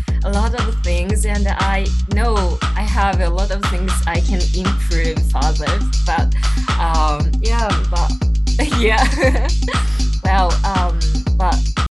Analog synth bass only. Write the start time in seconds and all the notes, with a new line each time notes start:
0.34 B1
0.84 B1
1.35 B1
1.86 B1
2.37 B1
2.88 B1
3.39 F#1
3.90 B1
4.40 G#1
4.91 G#1
5.42 G#1
5.93 G#1
6.44 G#1
6.95 G#1
7.46 G#1
7.96 G#1
8.47 G#1
8.98 G#1
9.49 G#1
10.00 G#1
10.50 G#1
11.01 G#1
11.52 G#1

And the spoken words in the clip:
a lot of things, and I know I have a lot of things I can improve further. But um, yeah, but yeah, well, um, but